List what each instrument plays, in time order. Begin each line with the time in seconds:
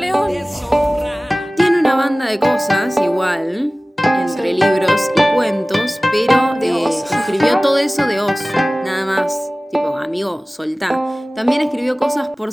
Already playing: koto G3 G4 C5 D5 G5, shamisen C4
0.14 shamisen D4
0.72 shamisen D4
1.30 koto G4
1.59 koto G#4
1.85 shamisen C4
2.42 shamisen D4, koto G#4
2.70 koto G4
2.97 shamisen D4
3.98 koto C5
4.04 shamisen C4, koto G#4
4.61 shamisen D4, koto G4
4.88 koto C5
5.17 shamisen D4, koto D5
5.51 koto C5
5.74 koto D5
6.03 koto C5
6.29 shamisen C4, koto C5
6.86 shamisen D4
7.12 koto G#4
7.40 shamisen D4, koto G4
7.99 koto G#4
8.28 koto G4
8.40 koto G5
8.45 koto D#5
8.49 koto D5
8.54 shamisen C4, koto G#4 C5
8.59 koto G4
9.17 shamisen D4
9.75 shamisen D4
10.90 shamisen C4
11.48 shamisen D4
12.02 shamisen D4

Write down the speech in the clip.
león. Tiene una banda de cosas igual, entre Sí. libros y cuentos, pero De eh, escribió todo eso de Oz, nada más. Tipo, amigo, soltá. También escribió cosas por